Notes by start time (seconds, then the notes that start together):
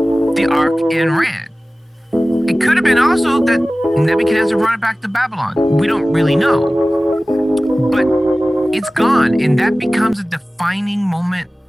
Already playing: C#4 E4 A4
0.28 B4
0.42 E4 B4
2.13 G#3 B3 E4
2.55 F#4
2.83 B3 E4 G#4
3.26 G#4
3.41 C#5
3.69 B4
3.84 E4 G#4 B4
5.56 C#4 E4 G#4
5.98 A4
6.27 E4 G#4 C#5
6.69 E4 G#4 C#5
7.12 E5
7.28 C4 D#4 G#4
7.69 B4
7.97 D#4 F#4 C5
8.40 C5
8.53 C5
8.83 D#5
8.98 G#3 B3 E4
9.40 F#4
9.66 G#4
9.82 G#3 B3 F4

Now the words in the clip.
the ark and ran. It could have been also that Nebuchadnezzar brought it back to Babylon. We don't really know. But it's gone, and that becomes a defining moment